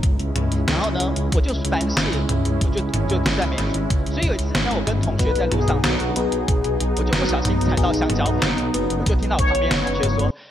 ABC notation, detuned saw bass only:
X:1
M:4/4
L:1/16
Q:1/4=93
K:B
V:1 name="Detuned saw bass" clef=bass
C,, C,, C,, C,, C,, C,, C,, C,, C,, C,, C,, C,, G,,, C,, C,, C,, | C,, C,, G,,, C,, G,,, C,, G,,, G,,, C,, C,, C,, C,, G,,, G,,, G,,, G,,, | B,,, B,,, B,,, B,,, B,,, B,,, B,,, B,,, B,,, B,,, B,,, B,,, F,,, B,,, B,,, B,,, | B,,, B,,, F,,, B,,, F,,, B,,, F,,, F,,, B,,, B,,, B,,, B,,, F,,, F,,, F,,, F,,, |]